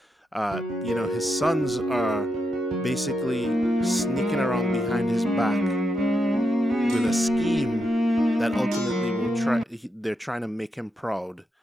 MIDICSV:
0, 0, Header, 1, 3, 480
1, 0, Start_track
1, 0, Key_signature, 6, "major"
1, 0, Tempo, 729040
1, 331, Time_signature, 6, 3, 24, 8
1, 6342, End_track
2, 0, Start_track
2, 0, Title_t, "Steel-string acoustic guitar"
2, 0, Program_c, 0, 25
2, 336, Note_on_c, 0, 54, 49
2, 458, Note_on_c, 0, 61, 30
2, 577, Note_on_c, 0, 70, 40
2, 694, Note_on_c, 0, 66, 37
2, 810, Note_off_c, 0, 61, 0
2, 818, Note_on_c, 0, 61, 34
2, 932, Note_off_c, 0, 66, 0
2, 934, Note_on_c, 0, 66, 37
2, 1056, Note_off_c, 0, 54, 0
2, 1058, Note_on_c, 0, 54, 47
2, 1174, Note_off_c, 0, 61, 0
2, 1181, Note_on_c, 0, 61, 34
2, 1300, Note_off_c, 0, 70, 0
2, 1303, Note_on_c, 0, 70, 39
2, 1416, Note_off_c, 0, 66, 0
2, 1419, Note_on_c, 0, 66, 39
2, 1533, Note_off_c, 0, 61, 0
2, 1541, Note_on_c, 0, 61, 40
2, 1663, Note_off_c, 0, 66, 0
2, 1665, Note_on_c, 0, 66, 43
2, 1781, Note_off_c, 0, 54, 0
2, 1783, Note_on_c, 0, 54, 56
2, 1824, Note_off_c, 0, 61, 0
2, 1906, Note_on_c, 0, 63, 41
2, 2025, Note_off_c, 0, 70, 0
2, 2028, Note_on_c, 0, 70, 44
2, 2143, Note_off_c, 0, 66, 0
2, 2145, Note_on_c, 0, 65, 36
2, 2256, Note_off_c, 0, 63, 0
2, 2264, Note_on_c, 0, 63, 43
2, 2378, Note_off_c, 0, 65, 0
2, 2386, Note_on_c, 0, 65, 41
2, 2499, Note_off_c, 0, 54, 0
2, 2502, Note_on_c, 0, 54, 54
2, 2618, Note_off_c, 0, 63, 0
2, 2624, Note_on_c, 0, 63, 39
2, 2741, Note_off_c, 0, 70, 0
2, 2743, Note_on_c, 0, 70, 46
2, 2851, Note_off_c, 0, 65, 0
2, 2859, Note_on_c, 0, 65, 41
2, 2974, Note_off_c, 0, 63, 0
2, 2982, Note_on_c, 0, 63, 43
2, 3085, Note_off_c, 0, 65, 0
2, 3093, Note_on_c, 0, 65, 45
2, 3209, Note_off_c, 0, 54, 0
2, 3212, Note_on_c, 0, 54, 58
2, 3259, Note_off_c, 0, 65, 0
2, 3264, Note_off_c, 0, 63, 0
2, 3454, Note_on_c, 0, 61, 46
2, 3691, Note_on_c, 0, 66, 46
2, 3928, Note_off_c, 0, 61, 0
2, 3936, Note_on_c, 0, 61, 39
2, 4176, Note_off_c, 0, 66, 0
2, 4178, Note_on_c, 0, 66, 43
2, 4415, Note_off_c, 0, 70, 0
2, 4418, Note_on_c, 0, 68, 47
2, 4541, Note_off_c, 0, 68, 0
2, 4541, Note_on_c, 0, 70, 48
2, 4652, Note_off_c, 0, 54, 0
2, 4655, Note_on_c, 0, 54, 59
2, 4700, Note_off_c, 0, 61, 0
2, 4703, Note_off_c, 0, 70, 0
2, 4894, Note_on_c, 0, 63, 46
2, 5140, Note_off_c, 0, 66, 0
2, 5142, Note_on_c, 0, 65, 43
2, 5378, Note_off_c, 0, 63, 0
2, 5381, Note_on_c, 0, 63, 45
2, 5612, Note_off_c, 0, 65, 0
2, 5614, Note_off_c, 0, 63, 0
2, 5614, Note_on_c, 0, 63, 45
2, 5737, Note_off_c, 0, 63, 0
2, 5737, Note_on_c, 0, 65, 40
2, 5857, Note_on_c, 0, 70, 47
2, 6091, Note_on_c, 0, 47, 63
2, 6140, Note_off_c, 0, 65, 0
2, 6140, Note_off_c, 0, 70, 0
2, 6342, Note_off_c, 0, 47, 0
2, 6342, Note_off_c, 0, 54, 0
2, 6342, End_track
3, 0, Start_track
3, 0, Title_t, "Cello"
3, 0, Program_c, 1, 42
3, 2261, Note_on_c, 1, 58, 75
3, 2709, Note_off_c, 1, 58, 0
3, 2736, Note_on_c, 1, 56, 62
3, 2957, Note_off_c, 1, 56, 0
3, 2973, Note_on_c, 1, 54, 64
3, 3195, Note_off_c, 1, 54, 0
3, 3216, Note_on_c, 1, 58, 65
3, 3460, Note_on_c, 1, 56, 67
3, 3470, Note_off_c, 1, 58, 0
3, 3700, Note_on_c, 1, 54, 67
3, 3710, Note_off_c, 1, 56, 0
3, 3928, Note_off_c, 1, 54, 0
3, 3932, Note_on_c, 1, 56, 70
3, 4176, Note_on_c, 1, 58, 73
3, 4186, Note_off_c, 1, 56, 0
3, 4412, Note_on_c, 1, 59, 88
3, 4422, Note_off_c, 1, 58, 0
3, 4650, Note_on_c, 1, 58, 81
3, 4660, Note_off_c, 1, 59, 0
3, 5129, Note_off_c, 1, 58, 0
3, 5139, Note_on_c, 1, 58, 95
3, 5616, Note_on_c, 1, 56, 76
3, 5626, Note_off_c, 1, 58, 0
3, 5851, Note_off_c, 1, 56, 0
3, 5856, Note_on_c, 1, 54, 72
3, 6032, Note_off_c, 1, 54, 0
3, 6057, Note_on_c, 1, 59, 56
3, 6102, Note_on_c, 1, 58, 76
3, 6112, Note_off_c, 1, 59, 0
3, 6342, Note_off_c, 1, 58, 0
3, 6342, End_track
0, 0, End_of_file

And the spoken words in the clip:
uh, you know, his sons are basically sneaking around behind his back with a scheme that ultimately will try he- they're trying to make him proud